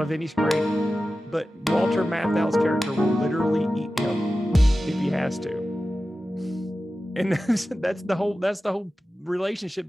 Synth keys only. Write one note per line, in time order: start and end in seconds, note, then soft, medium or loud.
0.37 1.11 G#3 medium
0.37 1.11 A#3 medium
0.37 1.11 D#4 medium
0.37 1.12 A#4 loud
1.67 2.04 G#3 medium
1.67 2.04 A#3 medium
1.67 2.05 D#4 medium
1.67 2.05 A#4 loud
2.24 2.44 G#3 medium
2.24 2.44 A#3 medium
2.24 2.44 D#4 medium
2.24 2.44 A#4 medium
2.53 2.81 G#3 medium
2.53 2.81 A#3 medium
2.53 2.81 D#4 medium
2.53 2.81 A#4 loud
2.97 3.25 G#3 medium
2.97 3.25 A#3 medium
2.97 3.25 D#4 medium
2.97 3.25 F#4 medium
3.39 3.77 G#3 medium
3.39 3.77 A#3 medium
3.39 3.77 D#4 medium
3.39 3.78 A#4 medium
3.97 4.55 G#3 medium
3.97 4.53 A#3 medium
3.97 4.55 D#4 medium
3.97 4.55 F4 medium
4.53 8.31 F#3 medium
4.53 8.32 A#3 medium
4.53 8.32 D#4 medium
4.53 8.33 A#4 medium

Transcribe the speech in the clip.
of any scrape. But Walter Matthau's character will literally eat him if he has to. And that's, that's the whole that's the whole relationship